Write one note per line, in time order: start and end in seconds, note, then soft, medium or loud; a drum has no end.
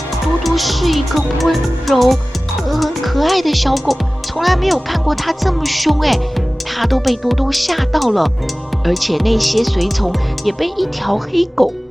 0.00 6.84 C#4 medium
0.00 3.07 F4 medium
0.00 6.84 A#4 medium
0.00 3.07 F5 medium
0.00 6.84 F5 medium
0.12 0.19 A#1 medium
0.12 closed hi-hat soft
0.12 cabasa soft
0.12 percussion blips soft
0.22 kick loud
0.22 cross-stick medium
0.22 cabasa soft
0.46 0.55 A#1 medium
0.46 closed hi-hat medium
0.60 cabasa soft
0.69 kick loud
0.69 cross-stick medium
0.69 cabasa soft
0.69 percussion blips soft
0.83 1.11 A#1 medium
0.83 cabasa soft
0.93 closed hi-hat medium
0.93 percussion blips medium
1.07 cabasa soft
1.17 1.46 A#1 loud
1.17 kick loud
1.17 cabasa soft
1.17 claves medium
1.31 percussion blips medium
1.31 percussion blips soft
1.40 cross-stick medium
1.40 closed hi-hat medium
1.54 1.82 A#1 medium
1.54 cross-stick medium
1.54 cabasa soft
1.64 kick loud
1.64 cross-stick medium
1.64 cabasa soft
1.88 closed hi-hat medium
1.88 percussion blips soft
2.02 2.08 A#1 medium
2.02 closed hi-hat soft
2.02 cabasa soft
2.11 kick loud
2.11 cabasa soft
2.35 2.64 F2 medium
2.35 kick medium
2.35 closed hi-hat medium
2.49 cabasa soft
2.49 claves medium
2.49 percussion blips soft
2.58 kick loud
2.58 cross-stick medium
2.58 cabasa soft
2.72 2.78 A#2 medium
2.72 cabasa soft
2.82 closed hi-hat medium
2.96 percussion blips medium
2.96 cabasa soft
3.06 kick loud
3.29 closed hi-hat medium
3.53 kick loud
3.77 closed hi-hat medium
3.91 closed hi-hat soft
4.00 kick loud
4.24 closed hi-hat medium
4.47 kick loud
4.71 closed hi-hat medium
4.95 kick loud
5.18 closed hi-hat medium
5.42 kick loud
5.66 closed hi-hat medium
5.80 closed hi-hat soft
5.89 kick loud
6.13 kick medium
6.13 closed hi-hat medium
6.36 kick loud
6.60 closed hi-hat medium
6.84 kick loud
7.07 closed hi-hat medium
7.31 kick loud
7.55 closed hi-hat medium
7.68 closed hi-hat soft
7.78 kick loud
8.02 closed hi-hat medium
8.26 kick loud
8.49 closed hi-hat medium
8.73 kick loud
8.96 closed hi-hat medium
9.20 kick loud
9.44 closed hi-hat medium
9.57 closed hi-hat soft
9.67 kick loud
9.81 closed hi-hat soft
9.91 kick medium
9.91 closed hi-hat medium
10.14 kick loud
10.38 closed hi-hat medium